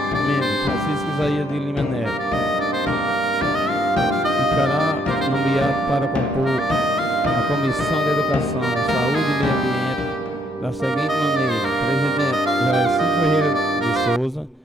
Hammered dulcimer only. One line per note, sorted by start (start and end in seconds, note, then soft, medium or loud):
0.00 0.37 C4 medium
0.00 0.11 D4 medium
0.00 1.56 F4 medium
0.11 2.16 D4 medium
0.37 2.72 C4 medium
0.64 3.74 G3 medium
2.04 2.86 A#3 medium
2.17 2.37 D4 medium
2.31 2.65 D#4 medium
2.59 3.40 D4 medium
2.72 5.18 C4 medium
2.86 5.05 A#3 medium
3.40 4.29 D4 medium
3.68 4.09 F4 medium
3.97 7.10 G4 medium
4.10 6.97 F4 medium
4.23 4.70 D#4 medium
4.64 4.77 D4 medium
4.78 5.59 D4 medium
5.05 5.12 A#3 medium
5.13 5.32 A#3 medium
5.19 8.19 C4 medium
5.33 6.42 A#3 medium
5.60 6.57 D4 medium
6.43 8.61 A#3 medium
6.57 6.76 D4 medium
6.70 7.24 D#4 medium
6.97 10.34 F4 medium
7.25 7.71 D#4 medium
7.64 7.85 D4 medium
7.79 8.80 D#4 medium
8.20 12.03 C4 medium
8.61 8.88 A#3 medium
8.74 10.93 D4 medium
8.88 10.79 A#3 medium
9.15 9.50 G#3 medium
9.44 12.52 G3 medium
10.79 11.62 A#3 medium
10.94 11.15 D4 medium
11.09 11.42 D#4 medium
11.36 12.17 D4 medium
11.62 13.82 A#3 medium
12.03 14.16 C4 medium
12.17 13.05 D4 medium
12.46 12.85 F4 medium
12.73 14.16 G4 medium
12.86 14.16 F4 medium
12.99 13.46 D#4 medium
13.40 13.53 D4 medium
13.54 14.16 D4 medium
13.82 14.08 A#3 medium
14.09 14.16 A#3 medium